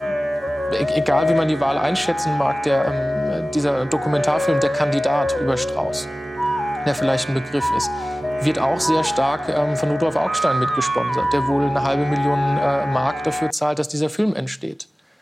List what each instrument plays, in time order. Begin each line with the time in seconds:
Already playing: tanpura D2 C#3 D3
0.00 bansuri D#5
0.10 bansuri D5
0.41 bansuri C#5
0.46 tanpura D2, bansuri D5
0.57 bansuri C#5
0.83 bansuri D#5
1.06 tanpura C#3, bansuri D#5
1.65 tanpura D3, bansuri F#5
2.05 bansuri G#5
2.26 tanpura D3
2.68 bansuri C#5
2.87 tanpura D2, bansuri D#5
3.45 tanpura C#3
3.93 bansuri G#5
3.98 bansuri F#5
4.05 tanpura D3
4.13 bansuri D5
4.32 bansuri C#5
4.63 tanpura D3
4.73 bansuri D5
4.93 bansuri D#5
5.14 bansuri C#5
5.24 tanpura D2
5.36 bansuri B4
5.55 bansuri C#5
5.77 bansuri D#5
5.83 tanpura C#3
6.38 bansuri B5
6.42 tanpura D3
6.58 bansuri G#5
6.76 bansuri F#5
6.97 tanpura D3, bansuri D#5
7.60 tanpura D2, bansuri B5
7.79 bansuri B5
7.83 bansuri G#5
8.00 bansuri F#5
8.21 tanpura C#3, bansuri D#5
8.79 tanpura D3
8.83 bansuri B5
9.05 bansuri G#5
9.27 bansuri F#5
9.38 bansuri F#5
9.45 tanpura C#3, bansuri D#5
10.05 tanpura D3
10.19 bansuri F#5
10.27 bansuri D#6
10.64 tanpura D3
10.69 bansuri C#6
11.09 bansuri B5
11.20 tanpura D2
11.51 bansuri G#5
11.80 tanpura C#3
11.89 bansuri F#5
12.10 bansuri G#5
12.38 tanpura D3
12.73 bansuri G#5
12.96 tanpura D3
13.07 bansuri G#5
13.14 bansuri F#5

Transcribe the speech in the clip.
egal wie man die Wahl einschätzen mag, der, dieser Dokumentarfilm Der Kandidat über Strauß der vielleicht ein Begriff ist, wird auch sehr stark ähm, von Rudolf Augstein mitgesponsert, der wohl eine halbe Million äh, Mark dafür zahlt, dass dieser Film entsteht.